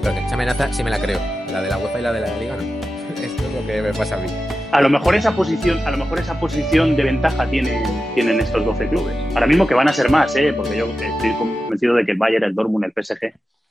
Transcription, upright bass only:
X:1
M:3/4
L:1/8
Q:"Swing" 1/4=108
K:Glyd
V:1 name="Upright bass" clef=bass
G,,,6 | D,,6 | A,,,6 | E,,2 G,,,2 A,,,2 |
B,,,6 | F,,,6 | D,,6 |]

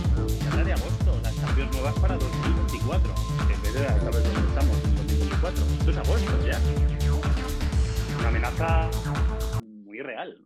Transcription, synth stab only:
X:1
M:4/4
L:1/16
Q:1/4=125
K:Am
V:1 name="Synth stab"
z [G,CEA] z2 [G,CEA]2 z8 z2 | z [G,CEA]2 z [G,CEA] z8 z3 | z [CFAd] z2 [CFAd]2 z8 z2 | z4 [CFAd] z8 z3 |
z16 |]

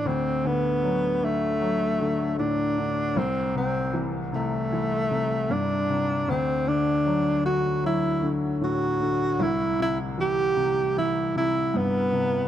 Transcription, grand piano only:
X:1
M:4/4
L:1/8
Q:1/4=77
K:Dmix
V:1 name="Grand piano" clef=bass
D,, D, F, D, F, D, A,, D, | C,, C, E, C, E, C, G,, C, | D,, D, F, D, F, D, A,, D, | C,, C, E, C, E, C, G,, C, |]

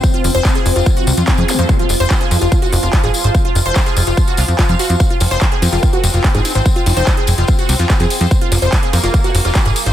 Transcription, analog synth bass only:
X:1
M:4/4
L:1/16
Q:1/4=145
K:Fm
V:1 name="Analog synth bass" clef=bass
z2 F,,, F,,, z2 F,,, F,,, z2 C,, F,, z F,, z F,, | z2 F,,, F,,, z2 F,, F,,, z2 F,,, F,,, z A,,, z A,,, | z2 F,,, F,,, z2 F,,, F,,, z2 C,, F,, z F,, z F,, | z2 F,,, F,,, z2 F,, F,,, z2 F,,, F,,, z A,,, z A,,, |
z2 F,,, F,,, z2 F,,, F,,, z2 C,, F,, z F,, z F,, | z2 F,,, F,,, z2 F,, F,,, z2 F,,, F,,, z A,,, z A,,, |]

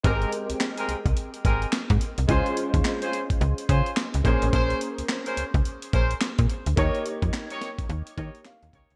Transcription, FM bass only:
X:1
M:4/4
L:1/16
Q:"Swing 16ths" 1/4=107
K:Ab
V:1 name="FM bass" clef=bass
A,,,2 z C,, z2 C,, C,, z2 A,,,2 z A,, z C,, | D,, z2 E,, z4 D,, z D, z2 D,, B,,, =A,,, | B,,,2 z D,, z2 D,, D,, z2 B,,,2 z B,, z =D,, | E,, z2 F,, z4 E,, z E, z2 E,, D,, =D,, |]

